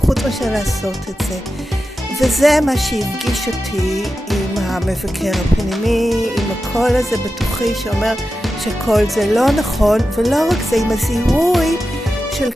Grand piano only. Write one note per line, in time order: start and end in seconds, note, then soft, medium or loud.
5.85 6.00 G2 medium
5.85 6.00 A3 medium
5.85 6.00 C4 medium
5.85 6.00 F4 medium
5.85 6.00 C5 loud
6.24 6.48 G2 medium
6.24 6.48 A3 medium
6.24 6.48 C4 medium
6.24 6.48 F4 medium
6.24 6.48 C5 medium
6.63 6.78 G2 medium
6.63 6.78 A3 medium
6.63 6.78 C4 medium
6.63 6.78 F4 medium
6.63 6.78 C5 loud
7.02 7.38 G2 medium
7.02 7.38 A3 medium
7.02 7.38 C4 medium
7.02 7.38 F4 medium
7.02 7.38 C5 medium
7.41 7.89 G2 medium
7.41 7.89 A3 medium
7.41 7.89 C4 medium
7.41 7.89 F4 medium
7.41 7.89 C5 medium
7.92 8.07 G2 medium
7.92 8.07 A3 medium
7.92 8.07 D4 medium
7.92 8.07 F#4 medium
7.92 8.07 D5 loud
8.31 8.55 G2 medium
8.31 8.55 A3 medium
8.31 8.55 D4 medium
8.31 8.55 F#4 medium
8.31 8.55 D5 medium
8.70 8.85 G2 medium
8.70 8.85 A3 medium
8.70 8.85 D4 medium
8.70 8.85 F#4 medium
8.70 8.85 D5 loud
9.09 9.45 G2 medium
9.09 9.45 A3 medium
9.09 9.44 D4 medium
9.09 9.45 F#4 medium
9.09 9.45 D5 medium
9.47 9.96 G2 medium
9.47 9.96 A3 medium
9.47 9.96 D4 medium
9.47 9.96 F#4 medium
9.47 9.96 D5 medium
9.99 10.14 G2 medium
9.99 10.14 B3 medium
9.99 10.14 D4 medium
9.99 10.14 F#4 medium
9.99 10.14 D5 loud
10.38 10.62 G2 medium
10.38 10.62 B3 medium
10.38 10.62 D4 medium
10.38 10.62 F#4 medium
10.38 10.62 D5 medium
10.77 10.92 G2 medium
10.77 10.92 B3 medium
10.77 10.92 D4 medium
10.77 10.92 F#4 medium
10.77 10.92 D5 loud
11.15 11.51 G2 medium
11.15 11.51 B3 medium
11.15 11.51 D4 medium
11.15 11.51 F#4 medium
11.15 11.51 D5 medium
11.54 12.03 G2 medium
11.54 12.03 B3 medium
11.54 12.03 D4 medium
11.54 12.03 F#4 medium
11.54 12.03 D5 medium
12.06 12.21 G2 medium
12.06 12.21 A3 medium
12.06 12.21 D4 medium
12.06 12.21 G4 medium
12.06 12.21 D5 loud
12.45 12.48 G2 medium
12.45 12.48 A3 medium
12.45 12.48 D4 medium
12.45 12.48 G4 medium
12.45 12.48 D5 medium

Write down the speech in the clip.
חוץ מאשר לעשות את זה. וזה מה שהפגיש אותי עם המבקר הפנימי, עם הקול הזה בתוכי שאומר שכל זה לא נכון, ולא רק זה, עם הזיהוי של